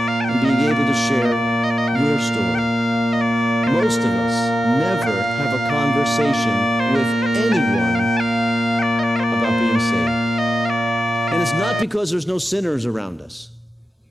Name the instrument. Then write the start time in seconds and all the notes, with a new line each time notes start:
bagpipes
Already playing: A#2 A#3
0.08 F5
0.21 G5 A5
0.29 F5
0.45 D#5
0.50 F5
0.67 D5 G5
1.22 D#5 F5
1.32 D5
1.63 D#5
1.70 D5
1.78 D#5
1.88 G5
1.95 F5
2.55 F5 G5
3.13 D#5
3.21 D5
3.64 C5 F5
3.80 A#4 D5
5.03 F5 G5
5.70 D5
6.21 D#5 F5
6.33 D5
6.80 C5
6.95 A#4
7.22 A#4 C5
7.53 A5
7.57 G5
7.74 G#5
7.78 G5
7.95 F5
7.99 G5
8.17 F5 A5
8.79 D5 G5
8.99 D#5
9.03 D5
9.16 C5 F5
9.24 D5
9.44 C5
9.75 D5
10.07 F5
10.38 D#5
10.66 F5
10.70 D5
11.28 D5 F5
11.63 D#5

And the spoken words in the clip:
and being able to share your story. Most of us never have a conversation with anyone about being saved. And it's not because there's no sinners around us,